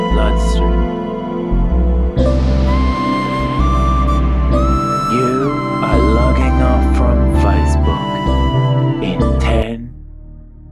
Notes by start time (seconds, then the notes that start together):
Already playing: F3 G3 A3 B3 F4 A4 B4 E5 B5
0.11 A1
1.51 F1
1.71 B1
2.16 C2 C3 D3 G3 B3 C4 D4 E4 C5, downlifter
2.26 D5
2.67 C6
3.39 B1
3.58 B1 D6
4.07 D6
4.50 C3 B3 C4 E4 D5
4.54 E6
5.48 C6
5.91 C2 C3 B3 C4 D#4 D5
5.99 E4
6.42 G5
7.34 D2 A5
7.83 B5
8.26 C2 C3 C4 E4 B4 D5
8.54 C3
9.19 C2 C3 G3 A#3 E4 A4 D5